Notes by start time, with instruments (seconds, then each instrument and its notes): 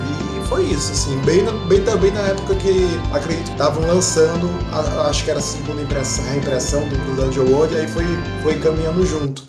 Already playing: picked electric bass G1, overdriven electric guitar G2 D3 F3 B3 F4 G4, clean electric guitar G2 D3 F3 C4 F4 G4, analog synth pad G4 F5 A5, lead electric guitar F5
0.20 picked electric bass D2, clean electric guitar D4, lead electric guitar D5, snare, ride
0.44 picked electric bass G1, overdriven electric guitar G2 D3 F3 B3 F4 G4, clean electric guitar F3, kick, ride
0.70 picked electric bass G1, clean electric guitar G2 D3 F3 F4, lead electric guitar C5, kick, ride
0.74 clean electric guitar G4
0.97 clean electric guitar D4, lead electric guitar B4, kick, ride
1.22 picked electric bass G1, overdriven electric guitar G2 D3 F3 B3 F4 G4, clean electric guitar F3, snare, ride
1.48 picked electric bass G1, lead electric guitar D5, ride
1.73 picked electric bass G1, clean electric guitar G2 D3 F3 F4 G4, overdriven electric guitar G2 D3 F3 B3 F4, lead electric guitar C5, kick, ride
1.78 overdriven electric guitar G4
1.99 picked electric bass G1, lead electric guitar B4, kick, ride
2.27 picked electric bass C2, clean electric guitar D4, snare, ride
2.52 picked electric bass G1, overdriven electric guitar G2 D3 F3 B3 F4 G4, clean electric guitar F3, lead electric guitar A4, kick, ride
2.78 picked electric bass G1, clean electric guitar G2 D3 F3 F4 G4, lead electric guitar G4, kick, ride
3.05 clean electric guitar D4, kick, ride
3.29 picked electric bass G1, overdriven electric guitar G2 D3 F3 B3 F4 G4, clean electric guitar F3, snare, ride
3.55 picked electric bass G#1, clean electric guitar C4, ride
3.81 picked electric bass A1, overdriven electric guitar A2 E3 C4 E4 A4, clean electric guitar A2 E3 G3 C4 E4, analog synth pad A4 G5 C6, lead electric guitar G5, kick, ride
3.86 clean electric guitar G4
4.08 picked electric bass A1, clean electric guitar C4, ride, tambourine
4.34 picked electric bass E1, clean electric guitar E4, lead electric guitar E5, snare, ride, tambourine
4.59 picked electric bass A1, overdriven electric guitar A2 E3 C4 E4 A4, clean electric guitar E3, kick, ride, tambourine
4.85 picked electric bass A1, clean electric guitar A2 G3 C4 E4, lead electric guitar D5, kick, ride, tambourine
4.89 clean electric guitar G4
5.12 clean electric guitar E4, lead electric guitar C5, kick, ride, tambourine
5.37 picked electric bass A1, overdriven electric guitar A2 E3 C4 E4 A4, clean electric guitar E3, snare, ride, tambourine
5.64 picked electric bass A1, clean electric guitar C4, lead electric guitar E5, ride, tambourine
5.88 picked electric bass A1, overdriven electric guitar A2 E3 C4 E4 A4, clean electric guitar A2 E3 G3 C4, lead electric guitar C6, kick, ride
5.93 clean electric guitar E4 G4
6.16 picked electric bass A1, clean electric guitar C4, kick, ride, tambourine
6.42 picked electric bass D2, clean electric guitar E4, lead electric guitar A5, snare, ride, tambourine
6.68 picked electric bass A1, overdriven electric guitar A2 E3 C4 E4 A4, clean electric guitar E3, kick, ride, tambourine
6.93 picked electric bass A1, clean electric guitar A2 G3 C4, lead electric guitar G5, kick, ride, tambourine
6.97 clean electric guitar C4 E4 G4
7.19 clean electric guitar E4, lead electric guitar E5, kick, ride, tambourine
7.46 picked electric bass A1, overdriven electric guitar A2 E3 C4 E4 A4, clean electric guitar E3, snare, ride, tambourine
7.72 picked electric bass A2, clean electric guitar C4, lead electric guitar G5, ride, tambourine
7.97 picked electric bass G1, overdriven electric guitar G2 D3 F3 G3 B3 G4, clean electric guitar G2 D3 F3, analog synth pad F4 G4, lead electric guitar G5, kick, ride
8.02 clean electric guitar F4 G4
8.25 picked electric bass G1, ride, tambourine
8.50 picked electric bass D2, clean electric guitar D4, lead electric guitar E5, snare, ride, tambourine
8.75 picked electric bass G1, overdriven electric guitar G2 D3 F3 G3 B3 G4, clean electric guitar F3, kick, ride, tambourine
9.01 picked electric bass G1, clean electric guitar G2 D3 F3, lead electric guitar D5, kick, ride, tambourine
9.05 clean electric guitar F4 G4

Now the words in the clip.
E, e foi isso, assim, bem, bem também na época que acredito que estavam lançando, a, acho que era a segunda impressão, reimpressão do, do Dungeon World, e aí foi, foi caminhando junto.